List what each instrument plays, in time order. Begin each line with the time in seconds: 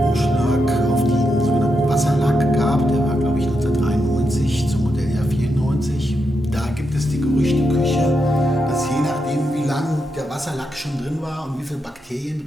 Already playing: synth drone D2 A2, analog synth pad C3 G#3 F4, synth texture C5
6.60 synth drone D2 A2, analog synth pad D3
6.76 analog synth pad C4
6.90 analog synth pad F4